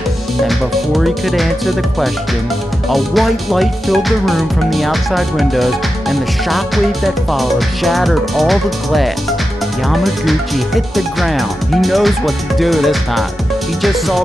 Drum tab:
CC |x---------------|----------------|----------------|----------------|
HH |xooxxxoxxxoxxxox|xooxxxoxxooxxxox|xooxxxoxxxoxxxox|xooxxxoxxooxxxox|
SH |----------------|----------------|----------------|----------------|
CP |----x-------x---|----x-------x---|----x-------x---|----x-------x---|
BD |o---o---o---o---|o---o---o---o---|o---o---o---o---|o---o---o---o---|

CC |----------------|----------------|----------------|----------------|
HH |xooxxxoxxxoxxxox|xooxxxoxxooxxxox|xooxxxoxxxoxxxox|xooxxxoxxooxxxox|
SH |x-xxx-xxx-xxx-xx|x-xxx-xxx-xxx-xx|x-xxx-xxx-xxx-xx|x-xxx-xxx-xxx-xx|
CP |----x-------x---|----x-------x---|----x-------x---|----x-------x---|
BD |o---o---o---o---|o---o---o---o---|o---o---o---o---|o---o-o-o---o---|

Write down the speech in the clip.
And before he could answer the question, a white light filled the room from the outside windows, and the shockwave that followed shattered all the glass. Yamaguchi hit the ground. He knows what to do this time. He just saw